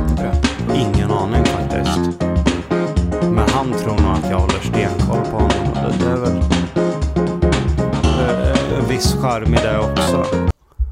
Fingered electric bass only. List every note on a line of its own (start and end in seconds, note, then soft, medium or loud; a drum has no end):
0.00 0.13 D#2 loud
0.33 muted fingered electric bass stroke soft
0.44 muted fingered electric bass stroke medium
0.59 0.80 A#1 medium
0.94 1.15 C#2 loud
1.35 1.43 D#2 medium
1.60 1.68 C#2 medium
1.70 1.86 C#2 medium
1.86 1.94 D#2 medium
1.96 2.08 F2 loud
2.21 2.33 F2 medium
2.46 2.58 F2 medium
2.71 2.84 F3 loud
2.96 3.09 F2 loud
3.22 3.34 F3 medium
3.98 4.19 D#2 loud
4.38 muted fingered electric bass stroke soft
4.49 muted fingered electric bass stroke soft
4.64 4.85 A#1 medium
4.99 5.20 C#2 loud
5.40 5.48 D#2 medium
5.65 5.73 C#2 medium
5.74 5.87 C#2 loud
5.90 5.98 D#2 medium
6.00 6.13 F2 loud
6.24 6.38 F2 medium
6.50 6.63 F2 medium
6.76 6.89 F3 medium
7.16 7.25 F3 medium
7.42 7.51 F3 medium
7.52 7.65 C2 loud
7.77 7.90 C2 medium
7.93 8.01 C#2 medium
8.04 8.24 D#2 loud
8.44 muted fingered electric bass stroke soft
8.54 muted fingered electric bass stroke soft
8.70 8.90 A#1 medium
9.05 9.26 C#2 medium
9.46 9.54 D#2 medium
9.71 9.80 C#2 medium
9.81 9.96 C#2 medium
9.96 10.05 D#2 medium
10.07 10.19 F2 loud
10.33 10.45 F2 medium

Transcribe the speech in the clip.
Vet du det? Ingen aning faktiskt. Men han tror nog att jag håller stenkoll på honom och det, det är väl eh, eh, en viss charm i det också.